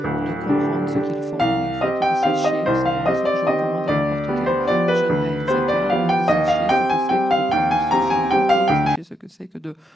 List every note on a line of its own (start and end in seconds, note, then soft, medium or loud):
0.00 0.47 D1 medium
0.00 1.19 B4 medium
0.04 0.47 D2 medium
0.49 0.91 D3 soft
0.49 0.91 D4 medium
0.49 0.92 G4 medium
0.95 1.37 D3 soft
0.95 1.37 D4 soft
0.95 1.37 G4 soft
1.40 1.81 C2 medium
1.40 1.82 F5 medium
1.81 2.21 C4 soft
1.81 2.21 G4 medium
1.81 2.03 D#5 medium
2.02 2.24 G5 medium
2.23 2.63 D#3 soft
2.23 2.63 C4 soft
2.23 2.63 G4 soft
2.23 2.45 F5 medium
2.44 2.66 D#5 medium
2.66 3.05 C2 medium
2.66 2.86 C5 medium
2.85 3.06 F5 medium
3.06 3.44 C4 medium
3.06 3.44 G4 soft
3.06 3.26 D#5 medium
3.25 3.47 D5 medium
3.47 3.85 D#3 soft
3.47 3.85 C4 soft
3.47 3.85 G4 soft
3.47 3.88 D#5 medium
3.88 4.27 D2 medium
3.88 4.48 D5 medium
4.28 4.65 B3 medium
4.28 4.65 G4 medium
4.46 4.68 C5 medium
4.67 5.06 F3 soft
4.67 5.06 B3 soft
4.67 5.06 G4 soft
4.67 4.89 D5 medium
4.88 5.49 B4 medium
5.09 5.48 D2 medium
5.48 5.86 B3 soft
5.48 5.86 G4 medium
5.48 5.69 C5 medium
5.68 5.89 D5 medium
5.90 6.27 F3 soft
5.90 6.27 B3 soft
5.90 6.27 G4 soft
5.90 6.10 F5 medium
6.09 6.29 G5 medium
6.28 6.68 D#2 medium
6.28 6.49 D#5 medium
6.48 6.69 F5 medium
6.69 7.07 C4 medium
6.69 7.08 G4 medium
6.69 6.90 G5 loud
6.90 7.11 G#5 medium
7.09 7.48 G3 soft
7.09 7.48 C4 soft
7.09 7.48 G4 soft
7.09 7.31 G5 medium
7.31 7.51 F5 medium
7.51 7.91 D#2 medium
7.51 7.71 G5 medium
7.71 7.91 G#5 medium
7.91 8.27 C4 soft
7.91 8.27 G4 medium
7.91 8.11 A#5 loud
8.10 8.30 G#5 medium
8.31 8.65 G3 soft
8.31 8.65 C4 soft
8.31 8.66 G4 soft
8.31 8.50 G5 medium
8.49 8.68 F5 medium
8.68 8.96 D2 medium
8.68 8.86 G5 medium
8.86 8.96 G#5 medium